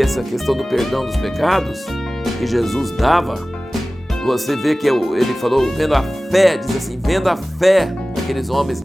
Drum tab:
HH |xxx-x-xxx-x-x-o-|x-x-x-x-x-xxxxox|xxx-x-xxx-x-x-o-|
SD |-o--o-------o---|----o-------o---|----o-------o---|
BD |o-----o---------|o-----o---------|o-----o---------|